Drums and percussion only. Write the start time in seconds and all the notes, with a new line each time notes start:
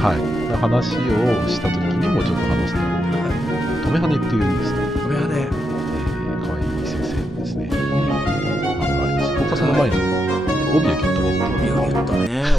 0.53 concert bass drum, snare
0.90 snare
1.09 concert bass drum, snare
1.64 concert bass drum, snare
2.00 snare
2.19 concert bass drum, snare
2.74 concert bass drum, snare
3.11 snare
3.29 concert bass drum, snare, crash
3.84 concert bass drum, snare
4.22 snare
4.40 concert bass drum, snare
4.95 concert bass drum, snare
5.33 snare
5.51 concert bass drum, snare
6.06 concert bass drum, snare
6.43 snare
6.61 concert bass drum, snare
7.16 concert bass drum, snare
7.72 concert bass drum, snare, crash
8.27 concert bass drum, snare
8.45 snare
8.63 snare
8.82 concert bass drum, snare
9.18 snare
9.37 concert bass drum, snare
9.55 snare
9.73 snare
9.92 concert bass drum, snare, crash
10.47 concert bass drum, snare
10.65 snare
10.84 snare
11.03 concert bass drum, snare
11.39 snare
11.57 concert bass drum, snare
11.76 snare
11.94 snare
12.12 concert bass drum, snare, crash